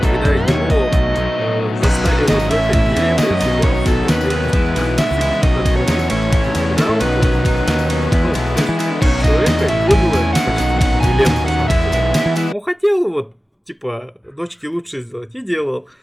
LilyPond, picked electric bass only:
\new Staff \with { instrumentName = "Picked electric bass" } { \clef bass \time 4/4 \key b \mixolydian \tempo 4 = 134 b,,8 fis,8 dis,8 r8 b,,8 b,,16 r4 r16 | b,,4 gis,,8 a,,4 e,8 r16 fis,16 b,,8~ | b,,4 dis,4 e,8 b,,8 r16 cis,8 r16 | b,,4 e,8 a,,4 e,8 r16 a,16 b,,8~ |
b,,4 dis,4 e,8 b,,8 r16 e8 r16 | b,,4 e,8 a,,4 e,8 r16 a,,16 b,,8~ | b,,4 dis,4 e,8 b,,8 r16 e8 r16 | }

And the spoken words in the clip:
Когда его э, застали вот в этой нелепой ситуации, там, где он такую фигню натворил, и тогда он понял. Ну, то есть у человека не было почти дилемм на самом-то деле. Он хотел вот, типа, дочке лучше сделать, и делал.